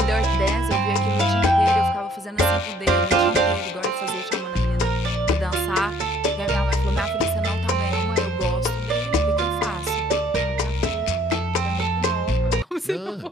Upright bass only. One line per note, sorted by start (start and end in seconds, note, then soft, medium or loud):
0.00 0.64 C2 loud
0.70 1.39 G2 loud
1.43 1.88 F2 medium
2.38 2.57 F2 loud
2.87 3.05 F2 loud
3.11 3.29 F2 loud
3.34 3.53 F2 loud
4.55 5.24 A#1 loud
5.27 6.42 D2 medium
6.48 6.93 C2 loud
6.96 7.19 E2 medium
7.20 8.35 F2 medium
8.41 9.09 A#1 loud
9.13 10.28 D2 medium
10.34 10.79 C2 loud
10.83 11.05 E2 medium
11.07 12.21 F2 medium
12.28 12.62 A#1 loud